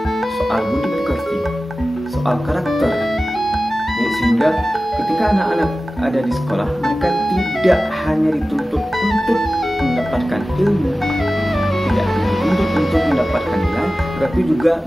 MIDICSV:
0, 0, Header, 1, 4, 480
1, 0, Start_track
1, 0, Tempo, 348635
1, 56, Time_signature, 12, 3, 24, 8
1, 20160, End_track
2, 0, Start_track
2, 0, Title_t, "Soprano saxophone"
2, 0, Program_c, 0, 64
2, 70, Note_on_c, 0, 69, 82
2, 311, Note_on_c, 0, 71, 80
2, 332, Note_off_c, 0, 69, 0
2, 788, Note_on_c, 0, 73, 74
2, 808, Note_off_c, 0, 71, 0
2, 2220, Note_off_c, 0, 73, 0
2, 3652, Note_on_c, 0, 74, 79
2, 3889, Note_on_c, 0, 76, 85
2, 3910, Note_off_c, 0, 74, 0
2, 4376, Note_on_c, 0, 78, 89
2, 4397, Note_off_c, 0, 76, 0
2, 4609, Note_on_c, 0, 80, 98
2, 4629, Note_off_c, 0, 78, 0
2, 5090, Note_off_c, 0, 80, 0
2, 5098, Note_on_c, 0, 81, 87
2, 5338, Note_on_c, 0, 83, 91
2, 5359, Note_off_c, 0, 81, 0
2, 5803, Note_off_c, 0, 83, 0
2, 5811, Note_on_c, 0, 83, 87
2, 5919, Note_off_c, 0, 83, 0
2, 6056, Note_on_c, 0, 81, 87
2, 6200, Note_off_c, 0, 81, 0
2, 6208, Note_on_c, 0, 81, 78
2, 6358, Note_off_c, 0, 81, 0
2, 6366, Note_on_c, 0, 81, 86
2, 6520, Note_on_c, 0, 80, 86
2, 6541, Note_off_c, 0, 81, 0
2, 7966, Note_off_c, 0, 80, 0
2, 9408, Note_on_c, 0, 81, 95
2, 9517, Note_off_c, 0, 81, 0
2, 9662, Note_on_c, 0, 80, 93
2, 10104, Note_off_c, 0, 80, 0
2, 10148, Note_on_c, 0, 78, 85
2, 10395, Note_on_c, 0, 76, 86
2, 10416, Note_off_c, 0, 78, 0
2, 10859, Note_off_c, 0, 76, 0
2, 10868, Note_on_c, 0, 74, 68
2, 11084, Note_off_c, 0, 74, 0
2, 12294, Note_on_c, 0, 83, 94
2, 12536, Note_on_c, 0, 81, 93
2, 12557, Note_off_c, 0, 83, 0
2, 12692, Note_off_c, 0, 81, 0
2, 12700, Note_on_c, 0, 81, 79
2, 12850, Note_off_c, 0, 81, 0
2, 12858, Note_on_c, 0, 81, 96
2, 13021, Note_on_c, 0, 80, 87
2, 13042, Note_off_c, 0, 81, 0
2, 13254, Note_on_c, 0, 78, 90
2, 13275, Note_off_c, 0, 80, 0
2, 13734, Note_on_c, 0, 76, 75
2, 13755, Note_off_c, 0, 78, 0
2, 13975, Note_off_c, 0, 76, 0
2, 15165, Note_on_c, 0, 78, 93
2, 15415, Note_on_c, 0, 76, 101
2, 15436, Note_off_c, 0, 78, 0
2, 15886, Note_on_c, 0, 74, 92
2, 15907, Note_off_c, 0, 76, 0
2, 16117, Note_on_c, 0, 73, 87
2, 16137, Note_off_c, 0, 74, 0
2, 16363, Note_on_c, 0, 71, 79
2, 16384, Note_off_c, 0, 73, 0
2, 16606, Note_on_c, 0, 69, 83
2, 16627, Note_off_c, 0, 71, 0
2, 16850, Note_on_c, 0, 71, 76
2, 16870, Note_off_c, 0, 69, 0
2, 17092, Note_on_c, 0, 73, 87
2, 17113, Note_off_c, 0, 71, 0
2, 17802, Note_off_c, 0, 73, 0
2, 17810, Note_on_c, 0, 76, 81
2, 18043, Note_on_c, 0, 73, 83
2, 18064, Note_off_c, 0, 76, 0
2, 18538, Note_on_c, 0, 69, 74
2, 18559, Note_off_c, 0, 73, 0
2, 18764, Note_on_c, 0, 68, 66
2, 18785, Note_off_c, 0, 69, 0
2, 19732, Note_off_c, 0, 68, 0
2, 20160, End_track
3, 0, Start_track
3, 0, Title_t, "Balafon"
3, 0, Program_c, 1, 12
3, 0, Note_on_c, 1, 64, 57
3, 67, Note_on_c, 1, 57, 82
3, 304, Note_on_c, 1, 71, 57
3, 305, Note_off_c, 1, 64, 0
3, 541, Note_off_c, 1, 57, 0
3, 783, Note_on_c, 1, 69, 75
3, 1019, Note_off_c, 1, 71, 0
3, 1032, Note_on_c, 1, 62, 59
3, 1259, Note_off_c, 1, 69, 0
3, 1267, Note_on_c, 1, 64, 70
3, 1267, Note_on_c, 1, 71, 58
3, 1501, Note_off_c, 1, 64, 0
3, 1734, Note_on_c, 1, 68, 66
3, 1741, Note_off_c, 1, 71, 0
3, 1743, Note_off_c, 1, 62, 0
3, 1980, Note_on_c, 1, 52, 76
3, 2452, Note_on_c, 1, 59, 77
3, 2454, Note_off_c, 1, 68, 0
3, 2457, Note_off_c, 1, 52, 0
3, 2703, Note_on_c, 1, 66, 59
3, 2933, Note_off_c, 1, 59, 0
3, 2937, Note_on_c, 1, 50, 81
3, 3178, Note_off_c, 1, 66, 0
3, 3182, Note_on_c, 1, 64, 58
3, 3415, Note_off_c, 1, 50, 0
3, 3420, Note_on_c, 1, 71, 58
3, 3654, Note_on_c, 1, 62, 76
3, 3895, Note_on_c, 1, 68, 57
3, 3897, Note_off_c, 1, 64, 0
3, 4133, Note_off_c, 1, 62, 0
3, 4136, Note_off_c, 1, 71, 0
3, 4136, Note_on_c, 1, 64, 59
3, 4137, Note_on_c, 1, 57, 74
3, 4614, Note_off_c, 1, 57, 0
3, 4614, Note_off_c, 1, 68, 0
3, 4620, Note_on_c, 1, 66, 61
3, 4854, Note_off_c, 1, 64, 0
3, 4854, Note_on_c, 1, 57, 69
3, 5321, Note_off_c, 1, 57, 0
3, 5336, Note_off_c, 1, 66, 0
3, 5338, Note_on_c, 1, 57, 75
3, 5581, Note_on_c, 1, 64, 63
3, 5802, Note_off_c, 1, 57, 0
3, 5818, Note_on_c, 1, 57, 81
3, 6057, Note_off_c, 1, 64, 0
3, 6064, Note_on_c, 1, 71, 59
3, 6292, Note_on_c, 1, 78, 57
3, 6295, Note_off_c, 1, 57, 0
3, 6529, Note_on_c, 1, 69, 77
3, 6776, Note_on_c, 1, 74, 58
3, 6778, Note_off_c, 1, 71, 0
3, 7010, Note_off_c, 1, 69, 0
3, 7012, Note_off_c, 1, 78, 0
3, 7014, Note_on_c, 1, 64, 74
3, 7016, Note_on_c, 1, 71, 63
3, 7253, Note_off_c, 1, 64, 0
3, 7494, Note_off_c, 1, 71, 0
3, 7494, Note_off_c, 1, 74, 0
3, 7500, Note_on_c, 1, 68, 63
3, 7738, Note_on_c, 1, 52, 67
3, 8214, Note_on_c, 1, 59, 70
3, 8215, Note_off_c, 1, 52, 0
3, 8216, Note_off_c, 1, 68, 0
3, 8447, Note_on_c, 1, 66, 59
3, 8686, Note_on_c, 1, 50, 80
3, 8693, Note_off_c, 1, 59, 0
3, 8925, Note_on_c, 1, 64, 58
3, 8929, Note_off_c, 1, 66, 0
3, 9169, Note_off_c, 1, 50, 0
3, 9172, Note_on_c, 1, 71, 61
3, 9414, Note_on_c, 1, 62, 73
3, 9649, Note_off_c, 1, 64, 0
3, 9658, Note_on_c, 1, 68, 57
3, 9892, Note_off_c, 1, 71, 0
3, 9893, Note_off_c, 1, 62, 0
3, 9901, Note_on_c, 1, 57, 71
3, 10376, Note_off_c, 1, 68, 0
3, 10377, Note_off_c, 1, 57, 0
3, 10386, Note_on_c, 1, 66, 62
3, 10620, Note_on_c, 1, 57, 70
3, 11084, Note_off_c, 1, 57, 0
3, 11100, Note_off_c, 1, 66, 0
3, 11100, Note_on_c, 1, 57, 74
3, 11564, Note_off_c, 1, 57, 0
3, 11581, Note_on_c, 1, 57, 81
3, 11828, Note_on_c, 1, 71, 59
3, 12058, Note_off_c, 1, 57, 0
3, 12063, Note_on_c, 1, 78, 61
3, 12303, Note_on_c, 1, 69, 77
3, 12542, Note_off_c, 1, 71, 0
3, 12773, Note_on_c, 1, 64, 74
3, 12773, Note_on_c, 1, 71, 60
3, 12779, Note_off_c, 1, 69, 0
3, 12779, Note_off_c, 1, 78, 0
3, 13014, Note_off_c, 1, 64, 0
3, 13254, Note_on_c, 1, 68, 64
3, 13255, Note_off_c, 1, 71, 0
3, 13492, Note_on_c, 1, 52, 72
3, 13968, Note_on_c, 1, 59, 74
3, 13974, Note_off_c, 1, 52, 0
3, 13975, Note_off_c, 1, 68, 0
3, 14204, Note_on_c, 1, 66, 56
3, 14448, Note_on_c, 1, 50, 80
3, 14453, Note_off_c, 1, 59, 0
3, 14688, Note_on_c, 1, 64, 59
3, 14691, Note_off_c, 1, 66, 0
3, 14926, Note_on_c, 1, 71, 62
3, 14933, Note_off_c, 1, 50, 0
3, 15180, Note_on_c, 1, 62, 77
3, 15413, Note_off_c, 1, 64, 0
3, 15418, Note_on_c, 1, 68, 60
3, 15653, Note_off_c, 1, 71, 0
3, 15658, Note_on_c, 1, 64, 62
3, 15659, Note_off_c, 1, 62, 0
3, 15663, Note_on_c, 1, 57, 72
3, 16138, Note_off_c, 1, 68, 0
3, 16141, Note_off_c, 1, 57, 0
3, 16145, Note_on_c, 1, 66, 63
3, 16379, Note_off_c, 1, 64, 0
3, 16382, Note_on_c, 1, 57, 72
3, 16838, Note_off_c, 1, 57, 0
3, 16855, Note_on_c, 1, 57, 77
3, 16862, Note_off_c, 1, 66, 0
3, 17099, Note_on_c, 1, 64, 61
3, 17327, Note_off_c, 1, 57, 0
3, 17344, Note_on_c, 1, 57, 77
3, 17580, Note_off_c, 1, 64, 0
3, 17583, Note_on_c, 1, 71, 60
3, 17820, Note_on_c, 1, 78, 58
3, 17822, Note_off_c, 1, 57, 0
3, 18055, Note_on_c, 1, 69, 72
3, 18300, Note_on_c, 1, 74, 59
3, 18302, Note_off_c, 1, 71, 0
3, 18537, Note_off_c, 1, 69, 0
3, 18539, Note_on_c, 1, 64, 73
3, 18540, Note_on_c, 1, 71, 62
3, 18541, Note_off_c, 1, 78, 0
3, 18780, Note_off_c, 1, 64, 0
3, 19020, Note_off_c, 1, 71, 0
3, 19020, Note_off_c, 1, 74, 0
3, 19020, Note_on_c, 1, 68, 62
3, 19256, Note_on_c, 1, 52, 71
3, 19726, Note_on_c, 1, 59, 72
3, 19738, Note_off_c, 1, 52, 0
3, 19740, Note_off_c, 1, 68, 0
3, 19978, Note_on_c, 1, 66, 58
3, 20160, Note_off_c, 1, 59, 0
3, 20160, Note_off_c, 1, 66, 0
3, 20160, End_track
4, 0, Start_track
4, 0, Title_t, "Calabash"
4, 65, Note_on_c, 9, 36, 58
4, 65, Note_on_c, 9, 38, 19
4, 203, Note_off_c, 9, 36, 0
4, 203, Note_off_c, 9, 38, 0
4, 314, Note_on_c, 9, 38, 58
4, 431, Note_off_c, 9, 38, 0
4, 431, Note_on_c, 9, 38, 19
4, 559, Note_on_c, 9, 36, 62
4, 569, Note_off_c, 9, 38, 0
4, 683, Note_on_c, 9, 38, 20
4, 697, Note_off_c, 9, 36, 0
4, 794, Note_off_c, 9, 38, 0
4, 794, Note_on_c, 9, 38, 56
4, 932, Note_off_c, 9, 38, 0
4, 1038, Note_on_c, 9, 36, 54
4, 1156, Note_on_c, 9, 38, 48
4, 1176, Note_off_c, 9, 36, 0
4, 1288, Note_off_c, 9, 38, 0
4, 1288, Note_on_c, 9, 38, 17
4, 1426, Note_off_c, 9, 38, 0
4, 1518, Note_on_c, 9, 36, 57
4, 1518, Note_on_c, 9, 38, 18
4, 1637, Note_off_c, 9, 38, 0
4, 1637, Note_on_c, 9, 38, 42
4, 1656, Note_off_c, 9, 36, 0
4, 1775, Note_off_c, 9, 38, 0
4, 2004, Note_on_c, 9, 36, 58
4, 2004, Note_on_c, 9, 38, 57
4, 2142, Note_off_c, 9, 36, 0
4, 2142, Note_off_c, 9, 38, 0
4, 2228, Note_on_c, 9, 38, 17
4, 2351, Note_off_c, 9, 38, 0
4, 2351, Note_on_c, 9, 38, 43
4, 2478, Note_on_c, 9, 36, 55
4, 2489, Note_off_c, 9, 38, 0
4, 2616, Note_off_c, 9, 36, 0
4, 2715, Note_on_c, 9, 38, 17
4, 2838, Note_off_c, 9, 38, 0
4, 2838, Note_on_c, 9, 38, 42
4, 2950, Note_off_c, 9, 38, 0
4, 2950, Note_on_c, 9, 36, 52
4, 2950, Note_on_c, 9, 38, 16
4, 3088, Note_off_c, 9, 36, 0
4, 3088, Note_off_c, 9, 38, 0
4, 3184, Note_on_c, 9, 38, 53
4, 3306, Note_off_c, 9, 38, 0
4, 3306, Note_on_c, 9, 38, 18
4, 3418, Note_on_c, 9, 36, 58
4, 3444, Note_off_c, 9, 38, 0
4, 3555, Note_off_c, 9, 36, 0
4, 3660, Note_on_c, 9, 38, 51
4, 3797, Note_off_c, 9, 38, 0
4, 3897, Note_on_c, 9, 36, 53
4, 4025, Note_on_c, 9, 38, 43
4, 4035, Note_off_c, 9, 36, 0
4, 4149, Note_off_c, 9, 38, 0
4, 4149, Note_on_c, 9, 38, 18
4, 4286, Note_off_c, 9, 38, 0
4, 4384, Note_on_c, 9, 36, 60
4, 4384, Note_on_c, 9, 38, 19
4, 4518, Note_off_c, 9, 38, 0
4, 4518, Note_on_c, 9, 38, 43
4, 4522, Note_off_c, 9, 36, 0
4, 4656, Note_off_c, 9, 38, 0
4, 4872, Note_on_c, 9, 36, 59
4, 4872, Note_on_c, 9, 38, 60
4, 5010, Note_off_c, 9, 36, 0
4, 5010, Note_off_c, 9, 38, 0
4, 5109, Note_on_c, 9, 38, 18
4, 5225, Note_off_c, 9, 38, 0
4, 5225, Note_on_c, 9, 38, 46
4, 5337, Note_on_c, 9, 36, 59
4, 5363, Note_off_c, 9, 38, 0
4, 5474, Note_off_c, 9, 36, 0
4, 5591, Note_on_c, 9, 38, 19
4, 5697, Note_off_c, 9, 38, 0
4, 5697, Note_on_c, 9, 38, 46
4, 5827, Note_off_c, 9, 38, 0
4, 5827, Note_on_c, 9, 36, 61
4, 5827, Note_on_c, 9, 38, 18
4, 5944, Note_off_c, 9, 38, 0
4, 5944, Note_on_c, 9, 38, 18
4, 5965, Note_off_c, 9, 36, 0
4, 6070, Note_off_c, 9, 38, 0
4, 6070, Note_on_c, 9, 38, 60
4, 6208, Note_off_c, 9, 38, 0
4, 6303, Note_on_c, 9, 36, 65
4, 6441, Note_off_c, 9, 36, 0
4, 6545, Note_on_c, 9, 38, 55
4, 6668, Note_off_c, 9, 38, 0
4, 6668, Note_on_c, 9, 38, 19
4, 6789, Note_off_c, 9, 38, 0
4, 6789, Note_on_c, 9, 36, 53
4, 6789, Note_on_c, 9, 38, 17
4, 6906, Note_off_c, 9, 38, 0
4, 6906, Note_on_c, 9, 38, 47
4, 6927, Note_off_c, 9, 36, 0
4, 7044, Note_off_c, 9, 38, 0
4, 7256, Note_on_c, 9, 36, 58
4, 7256, Note_on_c, 9, 38, 19
4, 7379, Note_off_c, 9, 38, 0
4, 7379, Note_on_c, 9, 38, 42
4, 7394, Note_off_c, 9, 36, 0
4, 7501, Note_off_c, 9, 38, 0
4, 7501, Note_on_c, 9, 38, 18
4, 7622, Note_off_c, 9, 38, 0
4, 7622, Note_on_c, 9, 38, 18
4, 7747, Note_off_c, 9, 38, 0
4, 7747, Note_on_c, 9, 36, 55
4, 7747, Note_on_c, 9, 38, 58
4, 7884, Note_off_c, 9, 36, 0
4, 7884, Note_off_c, 9, 38, 0
4, 7974, Note_on_c, 9, 38, 17
4, 8095, Note_off_c, 9, 38, 0
4, 8095, Note_on_c, 9, 38, 44
4, 8221, Note_off_c, 9, 38, 0
4, 8221, Note_on_c, 9, 36, 53
4, 8221, Note_on_c, 9, 38, 17
4, 8339, Note_off_c, 9, 38, 0
4, 8339, Note_on_c, 9, 38, 17
4, 8359, Note_off_c, 9, 36, 0
4, 8456, Note_off_c, 9, 38, 0
4, 8456, Note_on_c, 9, 38, 16
4, 8585, Note_off_c, 9, 38, 0
4, 8585, Note_on_c, 9, 38, 40
4, 8698, Note_off_c, 9, 38, 0
4, 8698, Note_on_c, 9, 36, 52
4, 8698, Note_on_c, 9, 38, 18
4, 8836, Note_off_c, 9, 36, 0
4, 8836, Note_off_c, 9, 38, 0
4, 8946, Note_on_c, 9, 38, 54
4, 9066, Note_off_c, 9, 38, 0
4, 9066, Note_on_c, 9, 38, 16
4, 9184, Note_on_c, 9, 36, 57
4, 9204, Note_off_c, 9, 38, 0
4, 9300, Note_on_c, 9, 38, 18
4, 9322, Note_off_c, 9, 36, 0
4, 9428, Note_off_c, 9, 38, 0
4, 9428, Note_on_c, 9, 38, 51
4, 9565, Note_off_c, 9, 38, 0
4, 9660, Note_on_c, 9, 36, 52
4, 9772, Note_on_c, 9, 38, 46
4, 9797, Note_off_c, 9, 36, 0
4, 9898, Note_off_c, 9, 38, 0
4, 9898, Note_on_c, 9, 38, 18
4, 10036, Note_off_c, 9, 38, 0
4, 10143, Note_on_c, 9, 36, 55
4, 10143, Note_on_c, 9, 38, 18
4, 10268, Note_off_c, 9, 38, 0
4, 10268, Note_on_c, 9, 38, 43
4, 10281, Note_off_c, 9, 36, 0
4, 10405, Note_off_c, 9, 38, 0
4, 10627, Note_on_c, 9, 36, 62
4, 10627, Note_on_c, 9, 38, 58
4, 10764, Note_off_c, 9, 36, 0
4, 10764, Note_off_c, 9, 38, 0
4, 10867, Note_on_c, 9, 38, 19
4, 10988, Note_off_c, 9, 38, 0
4, 10988, Note_on_c, 9, 38, 44
4, 11104, Note_on_c, 9, 36, 56
4, 11126, Note_off_c, 9, 38, 0
4, 11241, Note_off_c, 9, 36, 0
4, 11357, Note_on_c, 9, 38, 18
4, 11459, Note_off_c, 9, 38, 0
4, 11459, Note_on_c, 9, 38, 48
4, 11586, Note_off_c, 9, 38, 0
4, 11586, Note_on_c, 9, 36, 58
4, 11586, Note_on_c, 9, 38, 20
4, 11724, Note_off_c, 9, 36, 0
4, 11724, Note_off_c, 9, 38, 0
4, 11821, Note_on_c, 9, 38, 61
4, 11934, Note_off_c, 9, 38, 0
4, 11934, Note_on_c, 9, 38, 19
4, 12056, Note_on_c, 9, 36, 62
4, 12072, Note_off_c, 9, 38, 0
4, 12165, Note_on_c, 9, 38, 20
4, 12194, Note_off_c, 9, 36, 0
4, 12292, Note_off_c, 9, 38, 0
4, 12292, Note_on_c, 9, 38, 57
4, 12429, Note_off_c, 9, 38, 0
4, 12532, Note_on_c, 9, 36, 60
4, 12643, Note_on_c, 9, 38, 50
4, 12670, Note_off_c, 9, 36, 0
4, 12774, Note_off_c, 9, 38, 0
4, 12774, Note_on_c, 9, 38, 19
4, 12911, Note_off_c, 9, 38, 0
4, 13008, Note_on_c, 9, 36, 59
4, 13008, Note_on_c, 9, 38, 19
4, 13127, Note_off_c, 9, 38, 0
4, 13127, Note_on_c, 9, 38, 43
4, 13145, Note_off_c, 9, 36, 0
4, 13265, Note_off_c, 9, 38, 0
4, 13484, Note_on_c, 9, 36, 58
4, 13484, Note_on_c, 9, 38, 57
4, 13622, Note_off_c, 9, 36, 0
4, 13622, Note_off_c, 9, 38, 0
4, 13736, Note_on_c, 9, 38, 17
4, 13851, Note_off_c, 9, 38, 0
4, 13851, Note_on_c, 9, 38, 43
4, 13966, Note_on_c, 9, 36, 54
4, 13988, Note_off_c, 9, 38, 0
4, 14104, Note_off_c, 9, 36, 0
4, 14206, Note_on_c, 9, 38, 16
4, 14326, Note_off_c, 9, 38, 0
4, 14326, Note_on_c, 9, 38, 44
4, 14447, Note_off_c, 9, 38, 0
4, 14447, Note_on_c, 9, 36, 54
4, 14447, Note_on_c, 9, 38, 17
4, 14585, Note_off_c, 9, 36, 0
4, 14585, Note_off_c, 9, 38, 0
4, 14685, Note_on_c, 9, 38, 54
4, 14805, Note_off_c, 9, 38, 0
4, 14805, Note_on_c, 9, 38, 18
4, 14924, Note_on_c, 9, 36, 62
4, 14942, Note_off_c, 9, 38, 0
4, 15050, Note_on_c, 9, 38, 18
4, 15062, Note_off_c, 9, 36, 0
4, 15167, Note_off_c, 9, 38, 0
4, 15167, Note_on_c, 9, 38, 52
4, 15305, Note_off_c, 9, 38, 0
4, 15402, Note_on_c, 9, 36, 53
4, 15528, Note_on_c, 9, 38, 45
4, 15539, Note_off_c, 9, 36, 0
4, 15665, Note_off_c, 9, 38, 0
4, 15892, Note_on_c, 9, 36, 58
4, 15892, Note_on_c, 9, 38, 18
4, 16012, Note_off_c, 9, 38, 0
4, 16012, Note_on_c, 9, 38, 43
4, 16030, Note_off_c, 9, 36, 0
4, 16149, Note_off_c, 9, 38, 0
4, 16381, Note_on_c, 9, 36, 56
4, 16381, Note_on_c, 9, 38, 55
4, 16519, Note_off_c, 9, 36, 0
4, 16519, Note_off_c, 9, 38, 0
4, 16626, Note_on_c, 9, 38, 17
4, 16741, Note_off_c, 9, 38, 0
4, 16741, Note_on_c, 9, 38, 43
4, 16859, Note_on_c, 9, 36, 53
4, 16879, Note_off_c, 9, 38, 0
4, 16997, Note_off_c, 9, 36, 0
4, 17109, Note_on_c, 9, 38, 17
4, 17235, Note_off_c, 9, 38, 0
4, 17235, Note_on_c, 9, 38, 45
4, 17340, Note_off_c, 9, 38, 0
4, 17340, Note_on_c, 9, 36, 57
4, 17340, Note_on_c, 9, 38, 18
4, 17478, Note_off_c, 9, 36, 0
4, 17478, Note_off_c, 9, 38, 0
4, 17576, Note_on_c, 9, 38, 59
4, 17700, Note_off_c, 9, 38, 0
4, 17700, Note_on_c, 9, 38, 17
4, 17814, Note_on_c, 9, 36, 60
4, 17838, Note_off_c, 9, 38, 0
4, 17952, Note_off_c, 9, 36, 0
4, 18059, Note_on_c, 9, 38, 56
4, 18196, Note_off_c, 9, 38, 0
4, 18300, Note_on_c, 9, 36, 58
4, 18412, Note_on_c, 9, 38, 49
4, 18438, Note_off_c, 9, 36, 0
4, 18530, Note_off_c, 9, 38, 0
4, 18530, Note_on_c, 9, 38, 19
4, 18668, Note_off_c, 9, 38, 0
4, 18778, Note_on_c, 9, 36, 65
4, 18901, Note_on_c, 9, 38, 46
4, 18916, Note_off_c, 9, 36, 0
4, 19039, Note_off_c, 9, 38, 0
4, 19149, Note_on_c, 9, 38, 21
4, 19259, Note_off_c, 9, 38, 0
4, 19259, Note_on_c, 9, 36, 67
4, 19259, Note_on_c, 9, 38, 61
4, 19397, Note_off_c, 9, 36, 0
4, 19397, Note_off_c, 9, 38, 0
4, 19509, Note_on_c, 9, 38, 20
4, 19620, Note_off_c, 9, 38, 0
4, 19620, Note_on_c, 9, 38, 46
4, 19736, Note_on_c, 9, 36, 63
4, 19758, Note_off_c, 9, 38, 0
4, 19856, Note_on_c, 9, 38, 21
4, 19873, Note_off_c, 9, 36, 0
4, 19994, Note_off_c, 9, 38, 0
4, 20102, Note_on_c, 9, 38, 52
4, 20160, Note_off_c, 9, 38, 0
4, 20160, End_track
0, 0, End_of_file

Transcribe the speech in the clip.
soal budi pekerti, soal karakter. Jadi, sehingga ketika anak-anak ada di sekolah, mereka tidak hanya dituntut untuk mendapatkan ilmu, tidak hanya dituntut untuk mendapatkan nilai, tetapi juga